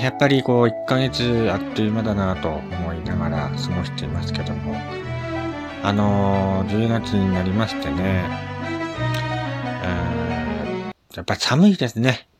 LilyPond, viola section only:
\new Staff \with { instrumentName = "Viola section" } { \time 3/4 \key d \major \tempo 4 = 180 r2 r8 e'8 | d'4. cis'8 b4 | a4. g8 fis4 | a4. b4. |
a2 d'8 fis'8 | e'4. d'8 cis'4 | b4. a8 g4 | b4. cis'4. |
b2 e'8 e'8 | \key b \lydian dis'4. cis'8 b4 | ais4. gis8 fis4 | }